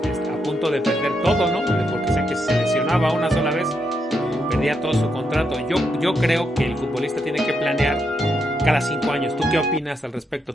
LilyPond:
<<
  \new Staff \with { instrumentName = "Synth keys" } { \time 4/4 \key cis \mixolydian \tempo 4 = 74 r4 cis''8 eis''4. dis''4 | d''2. r4 | r4 dis''8 eis''8 eis''4. gis''8 | }
  \new Staff \with { instrumentName = "Clean electric guitar" } { \time 4/4 \key cis \mixolydian <fis ais dis' gis'>8 <ais dis' gis'>8 <fis ais dis' gis'>8 <ais dis' gis'>8 <fis ais dis' gis'>8 <ais dis' gis'>8 <fis ais dis' gis'>8 <ais dis' gis'>8 | <d b e' fis'>8 <b e' fis'>8 <d b e' fis'>8 <b e' fis'>8 <d b e' fis'>8 <b e' fis'>8 <d b e' fis'>8 <b e' fis'>8 | <cis b eis' gis'>8 <b eis' gis'>8 <cis b eis' gis'>8 <b eis' gis'>8 <cis b eis' gis'>8 <b eis' gis'>8 <cis b eis' gis'>8 <ais cis' fis'>8 | }
  \new Staff \with { instrumentName = "Double bass" } { \clef bass \time 4/4 \key cis \mixolydian r4. fis,,8 gis,,8 fis,,8 ais,,8 b,,8 | d,4~ d,16 r16 d,8 a,,8 cis,8 d,8 b,,8 | cis,4~ cis,16 r16 cis,8 gis,,8 b,,8. r16 dis,8 | }
  \new DrumStaff \with { instrumentName = "Drums" } \drummode { \time 4/4 <hh bd>16 hh16 hh16 hh16 <hh sn>8 <hh bd>16 hh16 hh16 hh16 <hh bd>16 hh16 <hh sn>8 hh16 hh16 | <hh bd>16 hh16 hh16 hh16 <hh sn>16 <hh sn>16 <hh bd>16 hh16 hh8 <hh bd>16 hh16 <hh sn>8 hho16 hh16 | <hh bd>16 hh16 hh16 hh16 <hh sn>8 <hh bd>16 hh16 hh16 hh16 <hh bd>16 hh16 <hh sn>8 hh16 hh16 | }
>>